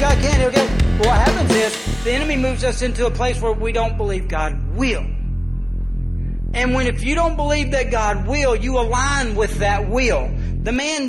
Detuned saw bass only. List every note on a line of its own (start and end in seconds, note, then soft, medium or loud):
0.00 0.26 F1 medium
0.33 0.41 F1 loud
0.69 0.96 F1 loud
1.03 1.32 F1 loud
1.40 1.46 F2 medium
1.86 1.93 D#1 medium
1.97 9.45 F1 medium
9.47 10.76 F1 medium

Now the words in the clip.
God can, He'll get it. But what happens is the enemy moves us into a place where we don't believe God will. And when if you don't believe that God will, you align with that will. The man